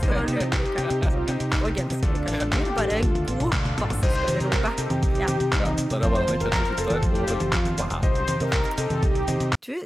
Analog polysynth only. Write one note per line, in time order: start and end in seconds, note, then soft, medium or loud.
0.03 0.54 D#4 loud
0.53 1.04 G4 loud
1.02 1.28 F4 loud
1.28 1.74 D#4 medium
2.03 2.49 D4 loud
2.53 2.99 G4 loud
3.03 3.49 F4 loud
4.03 4.41 C5 loud
4.40 4.79 A#4 loud
4.78 4.89 A4 loud
5.03 5.54 G4 loud
5.53 5.88 D#4 loud
6.03 6.42 C5 loud
6.41 6.79 A#4 loud
6.78 7.04 A4 loud
7.03 7.54 G4 loud
7.53 7.88 F4 loud
8.03 8.42 C5 loud
8.41 8.79 A#4 loud
8.78 9.04 A4 loud
9.03 9.49 G4 loud